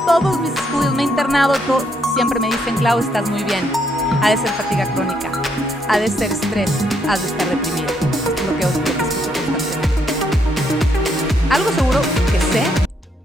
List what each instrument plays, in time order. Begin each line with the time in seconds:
Already playing: supersaw synth D#3 B3 F#4, synth bell B5
0.08 supersaw synth A#3, shaker
0.21 mid tom
0.33 high conga, shaker
0.46 shaker
0.57 synth bell C#6, clap, shaker
0.81 mid tom, shaker
0.95 shaker
1.06 high conga, shaker
1.19 high woodblock, shaker
1.30 shaker
1.43 high woodblock, shaker
1.55 clap, shaker
1.68 high conga
1.79 shaker
1.92 shaker
2.03 supersaw synth C#3 B3 E4 G#4, synth bell C#6, shaker
2.16 high woodblock
2.28 high conga, shaker
2.41 shaker
2.52 clap, shaker
2.77 mid tom, shaker
2.90 shaker
3.01 high conga, shaker
3.14 shaker
3.26 shaker
3.39 shaker
3.50 clap, shaker
3.63 high conga
3.74 synth bell A#5, shaker
3.87 shaker
3.99 shaker
4.12 mid tom, high woodblock
4.23 high conga, shaker
4.36 shaker
4.47 synth bell G#5, clap, shaker
4.60 shaker
4.72 mid tom, shaker
4.85 shaker
4.96 high conga, shaker
5.09 high woodblock, shaker
5.21 shaker
5.33 high woodblock, shaker
5.45 clap, shaker
5.58 high conga, shaker
5.69 shaker
5.82 shaker
5.94 supersaw synth D#3 B3 F#4 G#4, synth pluck F#4, snare, closed hi-hat, riser, shaker
6.07 synth pluck G#3, closed hi-hat
6.18 synth pluck G#3, open hi-hat, high conga, shaker
6.31 synth pluck D#4, closed hi-hat, shaker
6.42 synth pluck G#3, snare, closed hi-hat, shaker
6.55 synth pluck G#3
6.67 open hi-hat, mid tom, shaker
6.80 synth pluck G#3, closed hi-hat, shaker
6.91 synth pluck G#3, snare, closed hi-hat, high conga, shaker
7.04 synth pluck D#4, shaker
7.15 open hi-hat, shaker
7.28 closed hi-hat, shaker
7.40 snare, closed hi-hat, shaker
7.53 high conga
7.64 open hi-hat, shaker
7.77 closed hi-hat, shaker
7.89 supersaw synth A#4, synth pluck B4, snare, closed hi-hat, shaker
8.02 synth pluck D#4, closed hi-hat, mid tom
8.13 synth pluck D#4, open hi-hat, high conga, shaker
8.26 synth pluck A#4, closed hi-hat, shaker
8.37 synth pluck D#4, snare, closed hi-hat, shaker
8.51 synth pluck D#4
8.62 open hi-hat, mid tom, shaker
8.75 synth pluck D#4, closed hi-hat, shaker
8.86 synth pluck D#4, snare, closed hi-hat, high conga, shaker
8.99 synth pluck A#4, shaker
9.11 open hi-hat, shaker
9.24 closed hi-hat, shaker
9.35 snare, closed hi-hat, shaker
9.48 high conga
9.59 open hi-hat, shaker
9.72 closed hi-hat, shaker
9.84 supersaw synth C#4 G4, synth pluck A#4, kick, snare, closed hi-hat, shaker
9.97 synth pluck D#4, closed hi-hat
10.08 synth pluck D#4, snare, open hi-hat, high conga, shaker
10.21 synth pluck G4, closed hi-hat, shaker
10.33 synth pluck D#4, kick, snare, closed hi-hat, shaker
10.46 synth pluck D#4
10.57 snare, open hi-hat, mid tom, shaker
10.70 synth pluck D#4, closed hi-hat, shaker
10.81 synth pluck D#4, kick, snare, closed hi-hat, high conga, shaker
10.94 synth pluck G4, shaker
11.06 snare, open hi-hat, shaker
11.19 closed hi-hat, shaker
11.30 kick, snare, closed hi-hat, shaker
11.43 high conga
11.55 snare, open hi-hat, shaker
11.68 closed hi-hat, shaker
11.79 synth pluck C#5, kick, snare, closed hi-hat, shaker
11.92 synth pluck D#4, snare, closed hi-hat, mid tom
12.03 synth pluck D#4, snare, open hi-hat, high conga, shaker
12.16 synth pluck A#4, kick, snare, shaker
12.28 synth pluck D#4, kick, snare, closed hi-hat, shaker
12.41 synth pluck D#4, snare, closed hi-hat, shaker
12.52 snare, open hi-hat, mid tom, shaker
12.65 synth pluck D#4, snare, shaker
12.77 synth pluck D#4, kick, snare, closed hi-hat, reverse cymbal, high conga, shaker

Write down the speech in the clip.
Todos mis estudios, me he internado, siempre me dicen, Clau, estás muy bien. Ha de ser fatiga crónica, ha de ser estrés, has de estar deprimida. Esto es lo que, lo que escucho constantemente. Algo seguro que sé